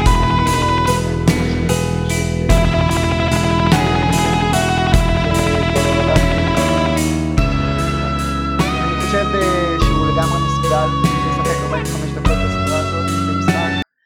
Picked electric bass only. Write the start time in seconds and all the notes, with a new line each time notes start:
0.06 E1
0.47 E1
0.88 E1
1.69 E1
2.50 E1
3.31 E1
3.73 E1
4.14 E1
4.54 E1
4.94 E1
5.35 E1
5.76 E1
6.57 D#2
7.38 C#2
9.82 C#2
12.26 F#2